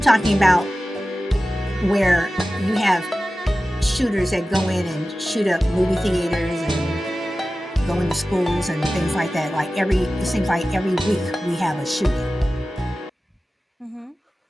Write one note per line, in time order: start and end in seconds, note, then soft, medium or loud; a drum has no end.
0.00 0.23 G3 medium
0.00 0.23 B3 medium
0.00 0.23 D4 medium
0.00 1.31 D4 loud
0.00 0.22 G4 medium
0.00 0.58 B4 medium
0.00 0.94 D5 medium
0.23 0.52 D2 loud
0.23 0.61 G2 medium
0.23 0.60 D3 medium
0.23 0.57 G3 medium
0.23 0.59 B3 medium
0.23 0.60 D4 medium
0.23 0.59 G4 medium
0.23 1.31 G4 medium
0.23 snare loud
0.23 ride medium
0.59 0.95 G3 medium
0.59 0.96 B3 medium
0.59 0.95 D4 medium
0.59 0.93 G4 medium
0.59 1.31 B4 medium
0.59 ride medium
0.95 1.31 G3 soft
0.95 1.32 B3 soft
0.95 1.32 D4 medium
0.95 1.31 G4 medium
0.95 1.31 D5 medium
0.95 ride medium
1.29 1.86 B1 loud
1.29 1.67 B2 medium
1.29 1.68 D#3 medium
1.29 1.68 G#3 loud
1.29 5.25 F#4 loud
1.29 2.37 G#4 medium
1.29 kick loud
1.29 ride medium
1.33 1.67 D#4 medium
1.33 1.66 F#4 loud
1.67 2.03 G#3 medium
1.67 2.04 D#4 medium
1.67 2.03 F#4 medium
1.67 2.73 B4 medium
1.67 ride medium
2.02 2.16 B1 medium
2.02 2.39 D#3 medium
2.02 2.39 G#3 medium
2.02 2.39 D#4 medium
2.02 2.38 F#4 medium
2.02 3.46 F#5 medium
2.02 ride medium
2.38 2.66 F#2 loud
2.38 2.76 B2 medium
2.38 2.73 D#3 medium
2.38 2.74 G#3 medium
2.38 2.75 D#4 medium
2.38 2.75 F#4 medium
2.38 3.45 G#4 medium
2.38 2.76 G#5 loud
2.38 snare loud
2.38 ride medium
2.74 3.10 D#3 medium
2.74 3.11 G#3 medium
2.74 3.12 D#4 medium
2.74 3.10 F#4 medium
2.74 3.81 B4 medium
2.74 3.13 F#5 loud
2.74 ride medium
3.11 3.47 G#3 soft
3.11 3.47 F#4 soft
3.11 3.47 E5 medium
3.11 ride medium
3.46 4.02 B1 loud
3.46 3.83 B2 medium
3.46 3.83 D#3 medium
3.46 3.83 G#3 medium
3.46 3.83 D#4 medium
3.46 3.81 F#4 medium
3.46 4.52 G#4 medium
3.46 5.22 D#5 medium
3.46 kick loud
3.46 ride medium
3.82 4.18 G#3 soft
3.82 4.18 D#4 soft
3.82 4.18 F#4 medium
3.82 4.89 B4 medium
3.82 kick medium
3.82 ride medium
4.17 4.32 B1 medium
4.17 4.54 D#3 medium
4.17 4.54 G#3 medium
4.17 4.54 D#4 medium
4.17 4.53 F#4 medium
4.17 5.25 D#5 medium
4.17 ride medium
4.53 4.81 F#2 loud
4.53 4.91 B2 medium
4.53 4.88 D#3 medium
4.53 4.89 G#3 medium
4.53 4.90 D#4 medium
4.53 4.90 F#4 medium
4.53 5.62 G#4 medium
4.53 snare loud
4.53 ride medium
4.89 5.25 D#3 medium
4.89 5.26 G#3 medium
4.89 5.26 D#4 medium
4.89 5.25 F#4 medium
4.89 5.62 B4 medium
4.89 ride medium
5.25 5.62 G#3 soft
5.25 5.63 D#4 soft
5.25 5.62 F#4 medium
5.25 5.62 D#5 medium
5.25 ride medium
5.60 6.16 A1 loud
5.60 5.98 A2 medium
5.60 7.74 C#3 medium
5.60 7.74 E3 medium
5.60 5.98 E3 loud
5.60 7.74 A3 medium
5.60 5.98 A3 medium
5.60 5.98 C#4 medium
5.60 7.77 E4 loud
5.60 7.75 E4 medium
5.60 5.96 E4 loud
5.60 6.67 A4 medium
5.60 7.75 A4 medium
5.60 kick loud
5.60 ride medium
5.97 6.32 A3 soft
5.97 6.33 C#4 soft
5.97 6.33 E4 soft
5.97 7.03 C#5 medium
5.97 6.33 F#5 medium
5.97 ride medium
6.32 6.46 A1 medium
6.32 6.68 E3 medium
6.32 6.68 A3 medium
6.32 6.67 C#4 medium
6.32 6.67 E4 medium
6.32 7.38 E5 medium
6.32 7.39 G#5 medium
6.32 ride medium
6.68 6.96 E2 loud
6.68 7.06 A2 medium
6.68 7.03 E3 medium
6.68 7.05 A3 medium
6.68 7.05 C#4 medium
6.68 7.04 E4 medium
6.68 7.76 A4 medium
6.68 snare loud
6.68 ride loud
7.04 7.41 E3 medium
7.04 7.41 A3 medium
7.04 7.41 C#4 medium
7.04 7.39 E4 medium
7.04 7.76 C#5 medium
7.04 ride medium
7.39 7.77 C#4 soft
7.39 7.76 E4 soft
7.39 7.76 E5 medium
7.39 8.11 G5 medium
7.39 ride medium
7.44 7.77 A3 soft
7.75 8.31 G1 loud
7.75 8.12 G2 medium
7.75 9.89 B2 medium
7.75 9.89 D3 medium
7.75 8.12 D3 medium
7.75 9.89 G3 medium
7.75 8.13 G3 medium
7.75 8.13 B3 medium
7.75 9.94 D4 loud
7.75 9.89 D4 medium
7.75 8.11 D4 loud
7.75 9.89 G4 medium
7.75 8.10 G4 medium
7.75 8.82 B4 medium
7.75 kick loud
7.75 ride medium
8.11 8.46 G3 soft
8.11 8.47 B3 soft
8.11 8.48 D4 soft
8.11 8.48 G4 medium
8.11 9.18 D5 medium
8.11 8.46 B5 loud
8.11 ride medium
8.46 8.62 G1 medium
8.46 8.84 G3 medium
8.46 8.83 B3 medium
8.46 8.83 D4 medium
8.46 8.82 G4 medium
8.46 9.54 G5 medium
8.46 8.80 A5 medium
8.46 ride medium
8.83 9.11 D2 loud
8.83 9.21 G2 medium
8.83 9.20 D3 medium
8.83 9.18 G3 medium
8.83 9.19 B3 medium
8.83 9.20 D4 medium
8.83 9.19 G4 medium
8.83 9.90 B4 medium
8.83 9.60 G5 medium
8.83 snare loud
8.83 ride medium
9.20 9.55 G3 medium
9.20 9.56 B3 medium
9.20 9.55 D4 medium
9.20 9.54 G4 medium
9.20 9.91 D5 medium
9.20 ride medium
9.55 9.92 G3 soft
9.55 9.91 B3 soft
9.55 9.92 D4 soft
9.55 9.91 G4 medium
9.55 9.91 G5 medium
9.55 ride medium
9.91 10.46 B1 loud
9.91 10.27 B2 medium
9.91 13.10 D#3 medium
9.91 10.27 D#3 loud
9.91 13.10 F#3 medium
9.91 10.27 F#3 loud
9.91 13.10 G#3 medium
9.91 13.10 B3 medium
9.91 10.28 B3 loud
9.91 13.10 D#4 loud
9.91 10.27 D#4 loud
9.91 13.10 F#4 medium
9.91 10.25 G#4 loud
9.91 10.97 B4 medium
9.91 kick loud
9.91 ride medium
10.26 10.61 F#3 soft
10.26 10.62 B3 soft
10.26 10.63 D#4 medium
10.26 10.62 G#4 medium
10.26 11.33 D#5 medium
10.26 ride medium
10.62 10.77 B1 medium
10.62 10.98 F#3 medium
10.62 10.97 B3 medium
10.62 10.97 D#4 medium
10.62 10.97 G#4 medium
10.62 11.69 G#5 medium
10.62 ride medium
10.98 11.26 F#2 loud
10.98 11.35 B2 medium
10.98 11.35 D#3 medium
10.98 11.32 F#3 medium
10.98 11.33 B3 medium
10.98 11.34 D#4 medium
10.98 11.34 G#4 medium
10.98 12.04 B4 medium
10.98 11.34 B5 loud
10.98 snare loud
10.98 ride medium
11.33 11.70 F#3 medium
11.33 11.70 B3 medium
11.33 11.69 D#4 medium
11.33 11.68 G#4 medium
11.33 12.41 D#5 medium
11.33 12.02 G#5 loud
11.33 ride medium
11.69 12.05 F#3 soft
11.69 12.05 B3 soft
11.69 12.05 D#4 medium
11.69 12.05 G#4 soft
11.69 12.76 G#5 medium
11.69 ride medium
12.05 12.60 B1 loud
12.05 12.41 B2 medium
12.05 12.41 D#3 medium
12.05 12.41 F#3 medium
12.05 12.42 B3 medium
12.05 12.41 D#4 medium
12.05 12.40 G#4 medium
12.05 13.10 B4 medium
12.05 13.10 D#5 medium
12.05 kick loud
12.05 ride medium
12.41 12.75 F#3 soft
12.41 12.76 B3 medium
12.41 12.77 D#4 medium
12.41 12.77 G#4 medium
12.41 13.10 D#5 medium
12.41 kick medium
12.41 ride medium
12.76 12.91 B1 medium
12.76 13.10 F#3 medium
12.76 13.10 B3 medium
12.76 13.10 D#4 medium
12.76 13.10 G#4 medium
12.76 13.10 G#5 medium
12.76 ride medium